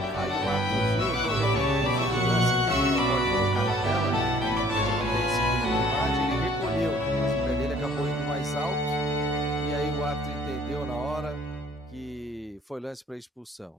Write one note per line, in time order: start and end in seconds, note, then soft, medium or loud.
0.00 0.12 F#2 medium
0.00 0.36 A3 medium
0.00 0.14 D4 medium
0.00 0.37 D4 medium
0.00 0.38 F#4 medium
0.00 0.15 G4 medium
0.00 0.14 E5 medium
0.00 0.06 G5 medium
0.13 0.22 F#1 medium
0.13 0.40 F#2 medium
0.13 0.23 F#2 medium
0.13 0.28 F#4 medium
0.13 0.29 F#4 medium
0.13 0.31 D5 loud
0.13 0.28 F#5 loud
0.27 0.42 D4 medium
0.27 0.43 A4 medium
0.27 0.44 F#5 loud
0.27 0.43 A5 loud
0.39 0.68 B3 medium
0.39 1.23 E4 medium
0.43 0.69 G1 medium
0.43 0.68 G2 medium
0.43 0.69 G2 medium
0.43 0.99 B4 loud
0.43 0.99 G5 loud
0.43 1.00 B5 loud
0.71 0.99 A1 medium
0.71 0.96 A2 medium
0.71 0.99 A2 medium
0.99 1.27 B1 medium
0.99 1.24 B2 medium
0.99 1.28 B2 medium
0.99 1.15 E5 loud
0.99 1.15 C#6 medium
0.99 1.05 E6 loud
1.13 1.29 F#5 medium
1.13 1.29 D6 loud
1.13 1.28 F#6 loud
1.23 1.55 A1 medium
1.23 2.08 A3 medium
1.23 2.08 E4 medium
1.23 2.12 G4 medium
1.27 1.53 A2 medium
1.27 1.55 A2 medium
1.27 1.42 E5 loud
1.27 1.42 C#6 loud
1.27 1.41 E6 loud
1.43 1.57 D5 loud
1.43 1.56 B5 medium
1.43 1.56 D6 loud
1.54 1.83 C#2 medium
1.54 1.81 C#3 medium
1.54 1.84 C#3 medium
1.54 1.84 C#5 loud
1.54 1.88 A5 loud
1.54 1.64 C#6 loud
1.83 2.12 B1 medium
1.83 2.10 B2 medium
1.83 2.13 B2 medium
1.83 1.98 D5 loud
1.83 1.99 B5 loud
1.83 1.98 D6 loud
1.98 2.12 E5 loud
1.98 2.13 C#6 loud
1.98 2.13 E6 loud
2.08 2.40 A#1 loud
2.08 2.93 C#4 medium
2.08 2.94 E4 medium
2.08 2.94 F#4 medium
2.08 3.83 F#4 medium
2.08 2.68 F#5 loud
2.13 2.40 A#2 loud
2.13 2.38 A#2 medium
2.13 2.69 C#6 loud
2.13 2.68 F#6 loud
2.40 2.69 B1 medium
2.40 2.66 B2 medium
2.40 2.69 B2 medium
2.68 2.96 C#2 medium
2.68 2.94 C#3 medium
2.68 2.97 C#3 medium
2.68 2.98 E5 loud
2.68 2.99 C#6 loud
2.68 2.97 E6 loud
2.93 3.25 B1 medium
2.93 3.78 B3 medium
2.93 3.79 D4 medium
2.93 3.80 F#4 medium
2.97 3.25 B2 medium
2.97 3.23 B2 medium
2.97 3.54 D5 loud
2.97 3.56 B5 loud
2.97 3.54 D6 loud
3.26 3.54 G1 loud
3.26 3.52 G2 medium
3.26 3.54 G2 medium
3.55 3.63 A1 medium
3.55 3.63 A2 medium
3.55 3.81 A2 medium
3.55 3.69 B4 loud
3.55 3.71 G5 loud
3.55 3.69 B5 loud
3.69 3.83 A4 loud
3.69 3.86 F#5 medium
3.69 3.84 A5 loud
3.79 4.66 B3 medium
3.79 4.68 D4 medium
3.79 4.68 E4 medium
3.79 4.70 E4 medium
3.83 4.12 G1 loud
3.83 4.10 G2 medium
3.83 4.12 G2 loud
3.83 4.12 G4 loud
3.83 4.12 E5 loud
3.83 3.91 G5 loud
4.12 4.42 B1 medium
4.12 4.39 B2 medium
4.12 4.42 B2 medium
4.12 4.21 A4 loud
4.12 4.41 F#5 loud
4.12 4.41 A5 loud
4.41 4.72 A1 medium
4.41 4.72 A2 medium
4.41 4.69 A2 medium
4.41 4.57 B4 loud
4.41 4.47 G5 medium
4.41 4.56 B5 loud
4.56 4.63 D5 loud
4.56 4.62 B5 loud
4.56 4.72 D6 loud
4.68 5.60 B3 medium
4.68 5.59 D4 medium
4.68 5.61 F4 medium
4.68 4.84 A5 loud
4.68 4.86 C#6 loud
4.72 5.02 G#1 medium
4.72 5.02 G#2 medium
4.72 4.99 G#2 medium
4.72 5.65 F4 medium
4.72 4.87 C#5 loud
4.85 5.02 A4 loud
4.85 5.02 F5 loud
4.85 5.02 A5 loud
5.00 5.33 A1 medium
5.00 5.33 A2 medium
5.00 5.30 A2 medium
5.00 5.63 B4 loud
5.00 5.66 G#5 loud
5.00 5.63 B5 loud
5.33 5.65 B1 medium
5.33 5.64 B2 loud
5.33 5.62 B2 medium
5.60 6.60 D4 medium
5.60 6.60 F#4 medium
5.60 6.65 F#4 medium
5.65 5.97 A1 loud
5.65 5.94 A2 medium
5.65 5.97 A2 loud
5.65 6.30 A4 loud
5.65 6.30 F#5 loud
5.65 6.29 A5 loud
5.97 6.30 C#2 medium
5.97 6.27 C#3 medium
5.97 6.30 C#3 medium
6.30 6.39 B1 medium
6.30 6.61 B2 medium
6.30 6.39 B2 medium
6.30 6.65 F#4 medium
6.30 6.39 D5 loud
6.30 6.65 F#5 loud
6.61 7.70 C#4 medium
6.61 7.71 E4 medium
6.61 7.48 E4 medium
6.61 7.72 G4 medium
6.65 7.00 A1 medium
6.65 7.00 A2 medium
6.65 6.97 A2 medium
6.65 7.76 E4 loud
6.65 7.74 C#5 loud
6.65 7.76 E5 loud
7.01 7.37 C#2 medium
7.01 7.34 C#3 medium
7.01 7.37 C#3 medium
7.37 7.75 B1 medium
7.37 7.75 B2 medium
7.37 7.72 B2 medium
7.75 11.55 D2 medium
7.75 11.55 D3 medium
7.75 11.56 D3 medium
7.75 11.54 A4 medium
7.75 11.55 F#5 loud
7.75 11.55 F#5 medium
7.84 11.63 D4 medium
7.91 11.70 F#4 medium
7.98 11.77 A4 medium
8.05 11.84 F#5 medium